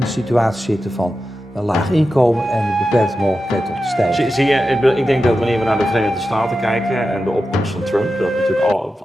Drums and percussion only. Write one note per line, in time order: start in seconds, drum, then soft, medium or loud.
0.02 frame drum medium
0.60 darbuka ka soft
1.74 frame drum medium
1.74 darbuka dum medium
2.92 darbuka tek medium
2.92 frame drum medium
3.50 darbuka tek medium
3.50 frame drum medium
4.65 darbuka ka soft
5.23 frame drum medium
5.23 darbuka dum medium
5.80 darbuka tek medium
5.80 frame drum medium
6.39 darbuka ka soft
7.53 frame drum loud
7.53 darbuka dum loud
8.12 darbuka ka soft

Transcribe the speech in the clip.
de situatie zitten van een laag inkomen en een beperkte mogelijkheid om te stijgen. Zie, zie je, ik, denk dat wanneer we naar de Verenigde Staten kijken en de opkomst van Trump, dat natuurlijk al,